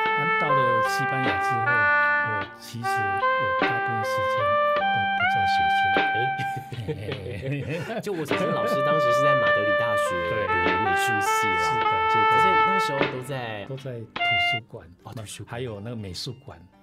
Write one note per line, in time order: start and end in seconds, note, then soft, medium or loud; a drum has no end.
0.00 0.44 A4 medium
0.05 1.20 G2 medium
0.05 kick medium
0.05 closed hi-hat medium
0.49 0.88 C5 medium
0.85 1.62 G4 medium
0.85 closed hi-hat medium
1.23 2.38 A2 medium
1.23 snare medium
1.23 closed hi-hat medium
1.66 2.41 D4 medium
2.02 closed hi-hat medium
2.41 3.56 A#2 medium
2.41 kick medium
2.41 closed hi-hat medium
2.84 3.21 G4 medium
3.20 3.59 C5 medium
3.20 closed hi-hat medium
3.58 4.73 A2 medium
3.58 4.05 G4 medium
3.58 snare loud
3.58 closed hi-hat medium
4.04 4.43 C5 medium
4.37 4.78 D5 medium
4.37 closed hi-hat medium
4.76 5.90 G2 medium
4.76 kick medium
4.76 closed hi-hat medium
4.81 5.17 G5 medium
5.20 6.71 G5 loud
5.55 closed hi-hat medium
5.93 7.08 D2 medium
5.93 snare loud
5.93 closed hi-hat medium
6.73 closed hi-hat medium
7.11 8.25 A#1 medium
7.11 kick medium
7.11 closed hi-hat medium
7.90 closed hi-hat medium
8.28 9.42 C2 medium
8.28 snare medium
8.28 closed hi-hat medium
8.33 10.09 D5 loud
9.08 closed hi-hat medium
9.46 10.60 D2 medium
9.46 kick loud
9.46 closed hi-hat medium
10.08 10.44 C5 medium
10.25 closed hi-hat medium
10.48 10.84 A4 medium
10.63 11.77 A#1 medium
10.63 snare loud
10.63 closed hi-hat medium
10.85 11.22 G4 medium
11.26 11.81 A4 medium
11.42 closed hi-hat medium
11.81 12.95 A1 medium
11.81 13.35 A4 loud
11.81 kick medium
11.81 closed hi-hat medium
12.60 closed hi-hat medium
12.98 14.11 G1 medium
12.98 snare loud
12.98 closed hi-hat medium
13.78 closed hi-hat medium
14.16 14.60 A1 medium
14.16 kick loud
14.16 closed hi-hat medium
14.20 14.56 F5 medium